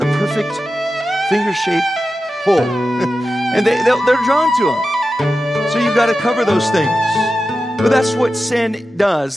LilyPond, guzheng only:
\new Staff \with { instrumentName = "Guzheng" } { \clef bass \time 2/4 \tempo 4 = 93 <d e b e'>2~ | <d e b e'>4 r4 | b,2~ | b,4 r4 |
d8 a8 d'8 e'8 | a,8 e8 a8 b8 | a,2 | }